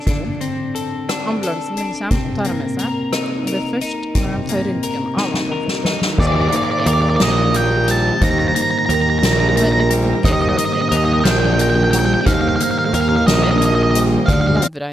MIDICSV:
0, 0, Header, 1, 7, 480
1, 0, Start_track
1, 0, Tempo, 679502
1, 47, Time_signature, 6, 3, 24, 8
1, 5328, Tempo, 674157
1, 10413, End_track
2, 0, Start_track
2, 0, Title_t, "Lead electric guitar"
2, 0, Program_c, 0, 29
2, 4378, Note_on_c, 0, 74, 58
2, 4426, Note_off_c, 0, 74, 0
2, 4429, Note_on_c, 0, 74, 43
2, 4482, Note_off_c, 0, 74, 0
2, 4490, Note_on_c, 0, 74, 51
2, 4528, Note_off_c, 0, 74, 0
2, 4530, Note_on_c, 0, 74, 51
2, 4579, Note_off_c, 0, 74, 0
2, 4581, Note_on_c, 0, 74, 59
2, 4632, Note_off_c, 0, 74, 0
2, 4635, Note_on_c, 0, 74, 50
2, 4687, Note_off_c, 0, 74, 0
2, 4695, Note_on_c, 0, 74, 56
2, 4738, Note_off_c, 0, 74, 0
2, 4741, Note_on_c, 0, 74, 52
2, 4794, Note_off_c, 0, 74, 0
2, 4801, Note_on_c, 0, 74, 57
2, 4852, Note_off_c, 0, 74, 0
2, 4855, Note_on_c, 0, 74, 46
2, 4895, Note_off_c, 0, 74, 0
2, 4898, Note_on_c, 0, 74, 58
2, 4951, Note_off_c, 0, 74, 0
2, 4957, Note_on_c, 0, 74, 48
2, 5010, Note_off_c, 0, 74, 0
2, 5013, Note_on_c, 0, 74, 53
2, 5056, Note_off_c, 0, 74, 0
2, 5059, Note_on_c, 0, 74, 41
2, 5102, Note_off_c, 0, 74, 0
2, 5105, Note_on_c, 0, 75, 69
2, 5340, Note_on_c, 0, 79, 74
2, 5343, Note_off_c, 0, 75, 0
2, 5582, Note_off_c, 0, 79, 0
2, 5588, Note_on_c, 0, 81, 74
2, 5822, Note_off_c, 0, 81, 0
2, 5824, Note_on_c, 0, 82, 80
2, 5870, Note_off_c, 0, 82, 0
2, 5873, Note_on_c, 0, 82, 54
2, 5928, Note_off_c, 0, 82, 0
2, 5934, Note_on_c, 0, 82, 62
2, 5989, Note_off_c, 0, 82, 0
2, 5995, Note_on_c, 0, 82, 59
2, 6045, Note_off_c, 0, 82, 0
2, 6048, Note_on_c, 0, 82, 67
2, 6093, Note_off_c, 0, 82, 0
2, 6096, Note_on_c, 0, 82, 58
2, 6152, Note_off_c, 0, 82, 0
2, 6157, Note_on_c, 0, 82, 64
2, 6211, Note_off_c, 0, 82, 0
2, 6214, Note_on_c, 0, 82, 59
2, 6262, Note_off_c, 0, 82, 0
2, 6265, Note_on_c, 0, 82, 73
2, 6320, Note_off_c, 0, 82, 0
2, 6326, Note_on_c, 0, 82, 63
2, 6373, Note_off_c, 0, 82, 0
2, 6376, Note_on_c, 0, 82, 73
2, 6431, Note_off_c, 0, 82, 0
2, 6435, Note_on_c, 0, 82, 64
2, 6491, Note_off_c, 0, 82, 0
2, 6500, Note_on_c, 0, 82, 68
2, 6547, Note_off_c, 0, 82, 0
2, 6550, Note_on_c, 0, 82, 60
2, 6598, Note_off_c, 0, 82, 0
2, 6601, Note_on_c, 0, 82, 69
2, 6648, Note_off_c, 0, 82, 0
2, 6651, Note_on_c, 0, 82, 62
2, 6707, Note_off_c, 0, 82, 0
2, 6714, Note_on_c, 0, 82, 70
2, 6768, Note_off_c, 0, 82, 0
2, 6771, Note_on_c, 0, 82, 61
2, 6820, Note_off_c, 0, 82, 0
2, 6823, Note_on_c, 0, 82, 62
2, 6877, Note_off_c, 0, 82, 0
2, 6880, Note_on_c, 0, 82, 52
2, 6934, Note_off_c, 0, 82, 0
2, 6937, Note_on_c, 0, 82, 61
2, 6993, Note_off_c, 0, 82, 0
2, 7256, Note_on_c, 0, 75, 78
2, 7306, Note_off_c, 0, 75, 0
2, 7309, Note_on_c, 0, 75, 58
2, 7366, Note_off_c, 0, 75, 0
2, 7375, Note_on_c, 0, 75, 61
2, 7423, Note_off_c, 0, 75, 0
2, 7426, Note_on_c, 0, 75, 57
2, 7482, Note_off_c, 0, 75, 0
2, 7488, Note_on_c, 0, 75, 65
2, 7540, Note_off_c, 0, 75, 0
2, 7543, Note_on_c, 0, 75, 57
2, 7597, Note_off_c, 0, 75, 0
2, 7600, Note_on_c, 0, 75, 70
2, 7656, Note_off_c, 0, 75, 0
2, 7659, Note_on_c, 0, 75, 64
2, 7709, Note_off_c, 0, 75, 0
2, 7712, Note_on_c, 0, 75, 72
2, 7765, Note_off_c, 0, 75, 0
2, 7768, Note_on_c, 0, 75, 54
2, 7822, Note_off_c, 0, 75, 0
2, 7825, Note_on_c, 0, 75, 63
2, 7882, Note_off_c, 0, 75, 0
2, 7886, Note_on_c, 0, 75, 53
2, 7933, Note_off_c, 0, 75, 0
2, 7935, Note_on_c, 0, 75, 58
2, 7958, Note_on_c, 0, 79, 87
2, 7992, Note_off_c, 0, 75, 0
2, 8007, Note_off_c, 0, 79, 0
2, 8010, Note_on_c, 0, 79, 62
2, 8064, Note_off_c, 0, 79, 0
2, 8070, Note_on_c, 0, 79, 71
2, 8110, Note_off_c, 0, 79, 0
2, 8113, Note_on_c, 0, 79, 66
2, 8166, Note_off_c, 0, 79, 0
2, 8172, Note_on_c, 0, 79, 80
2, 8224, Note_off_c, 0, 79, 0
2, 8227, Note_on_c, 0, 79, 66
2, 8280, Note_off_c, 0, 79, 0
2, 8286, Note_on_c, 0, 79, 82
2, 8322, Note_off_c, 0, 79, 0
2, 8325, Note_on_c, 0, 79, 70
2, 8378, Note_off_c, 0, 79, 0
2, 8389, Note_on_c, 0, 79, 76
2, 8434, Note_off_c, 0, 79, 0
2, 8437, Note_on_c, 0, 79, 71
2, 8490, Note_off_c, 0, 79, 0
2, 8495, Note_on_c, 0, 79, 75
2, 8539, Note_off_c, 0, 79, 0
2, 8542, Note_on_c, 0, 79, 65
2, 8595, Note_off_c, 0, 79, 0
2, 8601, Note_on_c, 0, 79, 74
2, 8648, Note_off_c, 0, 79, 0
2, 8651, Note_on_c, 0, 79, 62
2, 8687, Note_off_c, 0, 79, 0
2, 8690, Note_on_c, 0, 77, 83
2, 8742, Note_off_c, 0, 77, 0
2, 8744, Note_on_c, 0, 77, 63
2, 8791, Note_off_c, 0, 77, 0
2, 8793, Note_on_c, 0, 77, 69
2, 8846, Note_off_c, 0, 77, 0
2, 8849, Note_on_c, 0, 77, 63
2, 8897, Note_off_c, 0, 77, 0
2, 8900, Note_on_c, 0, 77, 68
2, 8946, Note_off_c, 0, 77, 0
2, 8949, Note_on_c, 0, 77, 65
2, 9002, Note_off_c, 0, 77, 0
2, 9007, Note_on_c, 0, 77, 70
2, 9058, Note_off_c, 0, 77, 0
2, 9061, Note_on_c, 0, 77, 66
2, 9107, Note_off_c, 0, 77, 0
2, 9109, Note_on_c, 0, 77, 75
2, 9162, Note_off_c, 0, 77, 0
2, 9174, Note_on_c, 0, 77, 62
2, 9218, Note_off_c, 0, 77, 0
2, 9221, Note_on_c, 0, 77, 66
2, 9274, Note_off_c, 0, 77, 0
2, 9277, Note_on_c, 0, 77, 55
2, 9328, Note_off_c, 0, 77, 0
2, 9331, Note_on_c, 0, 77, 65
2, 9384, Note_off_c, 0, 77, 0
2, 9404, Note_on_c, 0, 75, 76
2, 9461, Note_off_c, 0, 75, 0
2, 9464, Note_on_c, 0, 75, 53
2, 9519, Note_off_c, 0, 75, 0
2, 9522, Note_on_c, 0, 75, 64
2, 9574, Note_off_c, 0, 75, 0
2, 9577, Note_on_c, 0, 75, 63
2, 9622, Note_off_c, 0, 75, 0
2, 9625, Note_on_c, 0, 75, 67
2, 9678, Note_off_c, 0, 75, 0
2, 9681, Note_on_c, 0, 75, 59
2, 9738, Note_off_c, 0, 75, 0
2, 9748, Note_on_c, 0, 75, 65
2, 9803, Note_off_c, 0, 75, 0
2, 9806, Note_on_c, 0, 75, 59
2, 9858, Note_off_c, 0, 75, 0
2, 9861, Note_on_c, 0, 75, 59
2, 9918, Note_off_c, 0, 75, 0
2, 10111, Note_on_c, 0, 77, 79
2, 10160, Note_off_c, 0, 77, 0
2, 10163, Note_on_c, 0, 77, 55
2, 10215, Note_off_c, 0, 77, 0
2, 10218, Note_on_c, 0, 77, 72
2, 10260, Note_off_c, 0, 77, 0
2, 10263, Note_on_c, 0, 77, 66
2, 10317, Note_off_c, 0, 77, 0
2, 10330, Note_on_c, 0, 77, 78
2, 10378, Note_off_c, 0, 77, 0
2, 10381, Note_on_c, 0, 77, 65
2, 10413, Note_off_c, 0, 77, 0
2, 10413, End_track
3, 0, Start_track
3, 0, Title_t, "Vibraphone"
3, 0, Program_c, 1, 11
3, 4367, Note_on_c, 1, 72, 68
3, 4848, Note_off_c, 1, 72, 0
3, 4848, Note_on_c, 1, 70, 57
3, 5080, Note_off_c, 1, 70, 0
3, 5089, Note_on_c, 1, 70, 69
3, 5569, Note_off_c, 1, 70, 0
3, 5569, Note_on_c, 1, 72, 65
3, 5799, Note_off_c, 1, 72, 0
3, 5808, Note_on_c, 1, 72, 78
3, 6290, Note_off_c, 1, 72, 0
3, 6290, Note_on_c, 1, 70, 64
3, 6521, Note_off_c, 1, 70, 0
3, 6530, Note_on_c, 1, 70, 69
3, 7010, Note_on_c, 1, 72, 61
3, 7011, Note_off_c, 1, 70, 0
3, 7242, Note_off_c, 1, 72, 0
3, 7250, Note_on_c, 1, 72, 78
3, 7728, Note_on_c, 1, 70, 62
3, 7731, Note_off_c, 1, 72, 0
3, 7964, Note_off_c, 1, 70, 0
3, 7973, Note_on_c, 1, 70, 71
3, 8452, Note_off_c, 1, 70, 0
3, 8689, Note_on_c, 1, 72, 80
3, 9169, Note_off_c, 1, 72, 0
3, 9170, Note_on_c, 1, 70, 66
3, 9399, Note_off_c, 1, 70, 0
3, 9407, Note_on_c, 1, 70, 69
3, 9887, Note_off_c, 1, 70, 0
3, 9892, Note_on_c, 1, 72, 64
3, 10129, Note_off_c, 1, 72, 0
3, 10132, Note_on_c, 1, 74, 75
3, 10413, Note_off_c, 1, 74, 0
3, 10413, End_track
4, 0, Start_track
4, 0, Title_t, "Ambient pad"
4, 0, Program_c, 2, 92
4, 4378, Note_on_c, 2, 51, 75
4, 4379, Note_on_c, 2, 58, 70
4, 4384, Note_on_c, 2, 67, 89
4, 10102, Note_off_c, 2, 51, 0
4, 10103, Note_off_c, 2, 58, 0
4, 10105, Note_off_c, 2, 67, 0
4, 10122, Note_on_c, 2, 60, 74
4, 10125, Note_on_c, 2, 65, 79
4, 10126, Note_on_c, 2, 50, 79
4, 10413, Note_off_c, 2, 50, 0
4, 10413, Note_off_c, 2, 60, 0
4, 10413, Note_off_c, 2, 65, 0
4, 10413, End_track
5, 0, Start_track
5, 0, Title_t, "Clean electric guitar"
5, 0, Program_c, 3, 27
5, 0, Note_on_c, 3, 62, 38
5, 0, Note_on_c, 3, 69, 38
5, 48, Note_on_c, 3, 50, 39
5, 288, Note_on_c, 3, 60, 42
5, 520, Note_off_c, 3, 69, 0
5, 529, Note_on_c, 3, 69, 43
5, 760, Note_off_c, 3, 62, 0
5, 768, Note_on_c, 3, 62, 42
5, 1004, Note_off_c, 3, 69, 0
5, 1013, Note_on_c, 3, 69, 43
5, 1249, Note_off_c, 3, 62, 0
5, 1251, Note_off_c, 3, 50, 0
5, 1257, Note_on_c, 3, 62, 42
5, 1490, Note_on_c, 3, 48, 44
5, 1493, Note_off_c, 3, 69, 0
5, 1495, Note_off_c, 3, 62, 0
5, 1730, Note_off_c, 3, 60, 0
5, 1733, Note_on_c, 3, 58, 42
5, 1976, Note_on_c, 3, 70, 46
5, 2214, Note_on_c, 3, 63, 43
5, 2447, Note_off_c, 3, 70, 0
5, 2455, Note_on_c, 3, 70, 44
5, 2686, Note_off_c, 3, 63, 0
5, 2692, Note_off_c, 3, 48, 0
5, 2694, Note_on_c, 3, 63, 39
5, 2934, Note_on_c, 3, 48, 45
5, 2955, Note_off_c, 3, 58, 0
5, 3174, Note_on_c, 3, 58, 40
5, 3408, Note_off_c, 3, 70, 0
5, 3416, Note_on_c, 3, 70, 44
5, 3648, Note_off_c, 3, 63, 0
5, 3657, Note_on_c, 3, 63, 43
5, 3888, Note_off_c, 3, 70, 0
5, 3896, Note_on_c, 3, 70, 44
5, 4126, Note_off_c, 3, 63, 0
5, 4132, Note_off_c, 3, 48, 0
5, 4135, Note_on_c, 3, 63, 43
5, 4372, Note_off_c, 3, 58, 0
5, 4373, Note_off_c, 3, 63, 0
5, 4373, Note_off_c, 3, 70, 0
5, 4376, Note_on_c, 3, 51, 55
5, 4613, Note_on_c, 3, 58, 54
5, 4853, Note_on_c, 3, 70, 61
5, 5325, Note_off_c, 3, 58, 0
5, 5328, Note_on_c, 3, 58, 55
5, 5565, Note_on_c, 3, 55, 54
5, 5807, Note_off_c, 3, 51, 0
5, 5809, Note_on_c, 3, 51, 55
5, 6043, Note_off_c, 3, 58, 0
5, 6046, Note_on_c, 3, 58, 55
5, 6285, Note_off_c, 3, 70, 0
5, 6287, Note_on_c, 3, 70, 60
5, 6762, Note_off_c, 3, 58, 0
5, 6765, Note_on_c, 3, 58, 55
5, 7004, Note_off_c, 3, 55, 0
5, 7007, Note_on_c, 3, 55, 53
5, 7246, Note_off_c, 3, 51, 0
5, 7249, Note_on_c, 3, 51, 60
5, 7487, Note_off_c, 3, 58, 0
5, 7490, Note_on_c, 3, 58, 58
5, 7726, Note_off_c, 3, 70, 0
5, 7729, Note_on_c, 3, 70, 61
5, 7966, Note_on_c, 3, 62, 60
5, 8200, Note_off_c, 3, 58, 0
5, 8208, Note_on_c, 3, 58, 54
5, 8209, Note_off_c, 3, 55, 0
5, 8450, Note_off_c, 3, 51, 0
5, 8450, Note_on_c, 3, 55, 57
5, 8694, Note_on_c, 3, 51, 63
5, 8922, Note_off_c, 3, 58, 0
5, 8929, Note_off_c, 3, 70, 0
5, 8930, Note_on_c, 3, 58, 60
5, 9174, Note_on_c, 3, 70, 63
5, 9640, Note_off_c, 3, 58, 0
5, 9648, Note_off_c, 3, 55, 0
5, 9649, Note_on_c, 3, 58, 59
5, 9886, Note_on_c, 3, 55, 58
5, 9890, Note_off_c, 3, 51, 0
5, 10126, Note_off_c, 3, 55, 0
5, 10126, Note_on_c, 3, 50, 62
5, 10127, Note_off_c, 3, 58, 0
5, 10129, Note_off_c, 3, 70, 0
5, 10369, Note_on_c, 3, 60, 58
5, 10391, Note_off_c, 3, 62, 0
5, 10413, Note_off_c, 3, 50, 0
5, 10413, Note_off_c, 3, 60, 0
5, 10413, End_track
6, 0, Start_track
6, 0, Title_t, "Picked electric bass"
6, 0, Program_c, 4, 34
6, 4368, Note_on_c, 4, 39, 80
6, 4581, Note_off_c, 4, 39, 0
6, 4847, Note_on_c, 4, 39, 74
6, 5060, Note_off_c, 4, 39, 0
6, 5088, Note_on_c, 4, 34, 70
6, 5727, Note_off_c, 4, 34, 0
6, 5806, Note_on_c, 4, 39, 75
6, 6021, Note_off_c, 4, 39, 0
6, 6288, Note_on_c, 4, 39, 75
6, 6502, Note_off_c, 4, 39, 0
6, 6528, Note_on_c, 4, 34, 78
6, 7168, Note_off_c, 4, 34, 0
6, 7251, Note_on_c, 4, 39, 87
6, 7464, Note_off_c, 4, 39, 0
6, 7730, Note_on_c, 4, 39, 82
6, 7943, Note_off_c, 4, 39, 0
6, 7967, Note_on_c, 4, 34, 85
6, 8606, Note_off_c, 4, 34, 0
6, 8691, Note_on_c, 4, 39, 85
6, 8903, Note_off_c, 4, 39, 0
6, 9168, Note_on_c, 4, 39, 86
6, 9381, Note_off_c, 4, 39, 0
6, 9409, Note_on_c, 4, 34, 78
6, 10045, Note_off_c, 4, 34, 0
6, 10127, Note_on_c, 4, 38, 78
6, 10339, Note_off_c, 4, 38, 0
6, 10413, End_track
7, 0, Start_track
7, 0, Title_t, "Drums"
7, 48, Note_on_c, 9, 36, 65
7, 48, Note_on_c, 9, 42, 50
7, 118, Note_off_c, 9, 42, 0
7, 119, Note_off_c, 9, 36, 0
7, 289, Note_on_c, 9, 42, 34
7, 360, Note_off_c, 9, 42, 0
7, 533, Note_on_c, 9, 42, 33
7, 604, Note_off_c, 9, 42, 0
7, 771, Note_on_c, 9, 37, 62
7, 771, Note_on_c, 9, 42, 45
7, 842, Note_off_c, 9, 37, 0
7, 842, Note_off_c, 9, 42, 0
7, 1009, Note_on_c, 9, 42, 33
7, 1079, Note_off_c, 9, 42, 0
7, 1249, Note_on_c, 9, 42, 32
7, 1319, Note_off_c, 9, 42, 0
7, 1488, Note_on_c, 9, 42, 46
7, 1490, Note_on_c, 9, 36, 66
7, 1559, Note_off_c, 9, 42, 0
7, 1561, Note_off_c, 9, 36, 0
7, 1727, Note_on_c, 9, 42, 34
7, 1797, Note_off_c, 9, 42, 0
7, 1969, Note_on_c, 9, 42, 36
7, 2040, Note_off_c, 9, 42, 0
7, 2208, Note_on_c, 9, 37, 59
7, 2208, Note_on_c, 9, 42, 44
7, 2279, Note_off_c, 9, 37, 0
7, 2279, Note_off_c, 9, 42, 0
7, 2451, Note_on_c, 9, 42, 37
7, 2521, Note_off_c, 9, 42, 0
7, 2693, Note_on_c, 9, 42, 36
7, 2763, Note_off_c, 9, 42, 0
7, 2931, Note_on_c, 9, 42, 51
7, 2933, Note_on_c, 9, 36, 67
7, 3001, Note_off_c, 9, 42, 0
7, 3004, Note_off_c, 9, 36, 0
7, 3169, Note_on_c, 9, 42, 41
7, 3240, Note_off_c, 9, 42, 0
7, 3410, Note_on_c, 9, 42, 38
7, 3481, Note_off_c, 9, 42, 0
7, 3652, Note_on_c, 9, 38, 33
7, 3723, Note_off_c, 9, 38, 0
7, 3772, Note_on_c, 9, 38, 34
7, 3842, Note_off_c, 9, 38, 0
7, 4011, Note_on_c, 9, 38, 35
7, 4082, Note_off_c, 9, 38, 0
7, 4130, Note_on_c, 9, 38, 47
7, 4201, Note_off_c, 9, 38, 0
7, 4249, Note_on_c, 9, 38, 42
7, 4320, Note_off_c, 9, 38, 0
7, 4366, Note_on_c, 9, 49, 87
7, 4369, Note_on_c, 9, 36, 89
7, 4436, Note_off_c, 9, 49, 0
7, 4440, Note_off_c, 9, 36, 0
7, 4608, Note_on_c, 9, 42, 51
7, 4678, Note_off_c, 9, 42, 0
7, 4847, Note_on_c, 9, 42, 47
7, 4918, Note_off_c, 9, 42, 0
7, 5086, Note_on_c, 9, 38, 92
7, 5086, Note_on_c, 9, 42, 71
7, 5157, Note_off_c, 9, 38, 0
7, 5157, Note_off_c, 9, 42, 0
7, 5328, Note_on_c, 9, 42, 53
7, 5399, Note_off_c, 9, 42, 0
7, 5566, Note_on_c, 9, 42, 60
7, 5638, Note_off_c, 9, 42, 0
7, 5807, Note_on_c, 9, 42, 70
7, 5808, Note_on_c, 9, 36, 88
7, 5878, Note_off_c, 9, 42, 0
7, 5879, Note_off_c, 9, 36, 0
7, 6051, Note_on_c, 9, 42, 61
7, 6122, Note_off_c, 9, 42, 0
7, 6292, Note_on_c, 9, 42, 53
7, 6363, Note_off_c, 9, 42, 0
7, 6531, Note_on_c, 9, 38, 89
7, 6531, Note_on_c, 9, 42, 81
7, 6602, Note_off_c, 9, 38, 0
7, 6602, Note_off_c, 9, 42, 0
7, 6772, Note_on_c, 9, 42, 56
7, 6843, Note_off_c, 9, 42, 0
7, 7010, Note_on_c, 9, 42, 64
7, 7081, Note_off_c, 9, 42, 0
7, 7251, Note_on_c, 9, 36, 93
7, 7253, Note_on_c, 9, 42, 82
7, 7322, Note_off_c, 9, 36, 0
7, 7324, Note_off_c, 9, 42, 0
7, 7494, Note_on_c, 9, 42, 60
7, 7565, Note_off_c, 9, 42, 0
7, 7731, Note_on_c, 9, 42, 58
7, 7802, Note_off_c, 9, 42, 0
7, 7969, Note_on_c, 9, 38, 100
7, 7969, Note_on_c, 9, 42, 76
7, 8040, Note_off_c, 9, 38, 0
7, 8040, Note_off_c, 9, 42, 0
7, 8211, Note_on_c, 9, 42, 61
7, 8282, Note_off_c, 9, 42, 0
7, 8451, Note_on_c, 9, 42, 59
7, 8523, Note_off_c, 9, 42, 0
7, 8689, Note_on_c, 9, 42, 81
7, 8691, Note_on_c, 9, 36, 93
7, 8761, Note_off_c, 9, 42, 0
7, 8762, Note_off_c, 9, 36, 0
7, 8931, Note_on_c, 9, 42, 59
7, 9003, Note_off_c, 9, 42, 0
7, 9169, Note_on_c, 9, 42, 54
7, 9240, Note_off_c, 9, 42, 0
7, 9412, Note_on_c, 9, 38, 93
7, 9412, Note_on_c, 9, 42, 75
7, 9483, Note_off_c, 9, 38, 0
7, 9483, Note_off_c, 9, 42, 0
7, 9652, Note_on_c, 9, 42, 55
7, 9724, Note_off_c, 9, 42, 0
7, 9891, Note_on_c, 9, 42, 60
7, 9962, Note_off_c, 9, 42, 0
7, 10128, Note_on_c, 9, 36, 94
7, 10128, Note_on_c, 9, 42, 83
7, 10199, Note_off_c, 9, 36, 0
7, 10199, Note_off_c, 9, 42, 0
7, 10366, Note_on_c, 9, 42, 61
7, 10413, Note_off_c, 9, 42, 0
7, 10413, End_track
0, 0, End_of_file